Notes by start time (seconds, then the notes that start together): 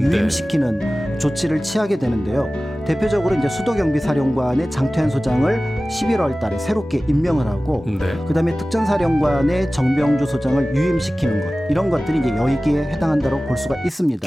Already playing: C#5
0.05 D#2 D#3 F#3 C#4 F4
0.31 D#2 C#5
0.80 A#1 G3 C#4 E4 D#5
1.04 A1 A2 C#5
1.55 G3 C#4 E4
2.04 D2 D3 A3 B3 F#4
2.30 D5 E5
2.53 A3 B3 F#4
2.80 E5
3.03 A1 A2 E5
3.28 A1 A3 B3 F#4 F#5
3.77 D2 D5
4.02 D2 D3 A3 B3 F#4
4.52 A3 B3 F#4
4.80 E5
5.02 A1 A2
5.26 A1 A3 B3 F#4
5.30 F#5
5.76 D2 B4
5.80 G5
6.01 E2 E3 D4 G4 B4
6.29 E5
6.51 D4 G4 B4
7.00 B1 B2
7.25 B1 D4 G4 B4
7.74 E2
7.99 E2 E3 D4 G4 B4 D5
8.17 F#5
8.34 G5
8.50 D4 G4 B4
8.76 A5
8.99 B1 B2 G5
9.23 B1 D4 G4 B4
9.52 D5
9.73 E2 F#5
9.98 B1 B3 D4 A4 C#5
10.03 E5
10.26 C#5
10.48 D4 A4 C#5 D5
10.75 C5
10.97 F#2 F#3
11.03 C#5
11.22 F#2 D4 A4 B4 C#5 D5
11.52 D#5
11.71 B1
11.76 E5
11.97 F#1 F#3 E4 G4 A#4
12.01 F#5
12.22 C#5 F5
12.39 G5
12.47 E4 G4 A#4
12.52 E5
12.56 A#5
12.73 D5
12.95 C#2 C#3
13.00 C#5
13.20 C#2 E4 G4 A#4 D5
13.46 D#5 F#5
13.70 F#1 F#5